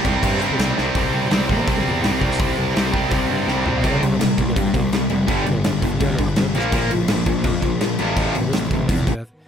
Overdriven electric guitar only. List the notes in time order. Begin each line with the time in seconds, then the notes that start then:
0.05 C3 G3 C4
0.23 C3 G3 C4
0.42 C3 G3 C4
0.58 C3 G3 C4
0.76 C3 G3 C4
0.96 C3 G3 C4
1.31 C3 G3 C4
1.48 C3 G3 C4
1.67 C3 G3 C4
2.02 C3 G3 C4
2.20 C3 G3 C4
2.39 C3 G3 C4
2.75 C3 G3 C4
2.92 C3 G3 C4
3.10 C3 G3 C4
3.46 C3 G3 C4
3.65 C3 G3 C4
3.84 C3 G3 C4
4.01 C3 G3
4.20 C3 G3
4.38 C3 G3
4.56 C3 G3
4.73 C3 G3
4.93 C3 G3
5.10 C3 G3
5.27 G2 D3 G3
5.46 G2 D3
5.64 G2 D3
5.83 G2 D3
6.00 G2 D3
6.19 G2 D3
6.38 G2 D3
6.55 A#2 F3 A#3
6.73 A#2 F3 A#3
6.90 A#2 F3
7.08 A#2 F3
7.27 A#2 F3
7.44 A#2 F3
7.61 A#2 F3
7.80 A#2 F3
7.99 F2 C3 F3
8.17 F2 C3 F3
8.36 F2 C3
8.54 F2 C3
8.73 F2 C3
8.91 F2 C3
9.08 F2 C3